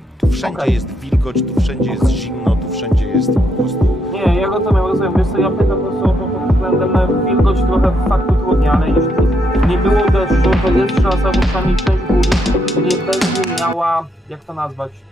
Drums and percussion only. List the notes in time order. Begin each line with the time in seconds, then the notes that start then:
0.23 kick
0.37 closed hi-hat
0.59 closed hi-hat
0.68 kick, snare
1.04 closed hi-hat
1.12 kick
1.49 closed hi-hat
1.57 kick, snare
1.71 closed hi-hat
1.93 closed hi-hat
2.02 kick
2.16 closed hi-hat
2.38 closed hi-hat
2.47 kick, snare
2.83 closed hi-hat
2.91 kick
3.28 closed hi-hat
3.36 kick, snare
3.50 closed hi-hat
3.73 closed hi-hat
3.81 kick
3.95 closed hi-hat
4.17 closed hi-hat
4.26 kick, snare
4.62 closed hi-hat
4.71 kick
5.07 closed hi-hat
5.15 kick, snare
5.29 closed hi-hat
5.52 closed hi-hat
5.60 kick
5.74 closed hi-hat
5.96 closed hi-hat
6.05 kick, snare
6.41 closed hi-hat
6.50 kick
6.64 closed hi-hat
6.86 closed hi-hat
6.94 kick, snare
7.08 closed hi-hat
7.31 closed hi-hat
7.39 kick
7.53 closed hi-hat
7.76 closed hi-hat
7.84 finger snap, kick, snare
8.06 finger snap
8.20 closed hi-hat
8.29 kick
8.65 closed hi-hat
8.74 kick, snare
8.88 closed hi-hat
9.10 closed hi-hat
9.18 kick
9.32 closed hi-hat
9.55 closed hi-hat
9.63 finger snap, kick, snare
9.99 closed hi-hat
10.08 kick
10.44 closed hi-hat
10.53 kick, snare
10.67 closed hi-hat
10.89 closed hi-hat
10.97 kick
11.11 closed hi-hat
11.34 closed hi-hat
11.42 finger snap, kick, snare
11.79 closed hi-hat
11.87 kick
12.23 closed hi-hat
12.32 kick, snare
12.46 closed hi-hat
12.68 closed hi-hat
12.91 closed hi-hat
13.13 closed hi-hat
13.21 finger snap, snare
13.35 closed hi-hat
13.44 finger snap
13.58 closed hi-hat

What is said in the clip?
tu wszędzie Okej. jest wilgoć, tu wszędzie jest Okej. zimno, tu wszędzie jest po prostu... Nie, ja rozumiem, rozumiem. Wiesz co, ja pytam po prostu o to pod względem na wilgoć trochę faktu trudnie, ale jeśli nie było deszczu, to jest szansa, że przynajmniej część guli nie będzie miała, jak to nazwać,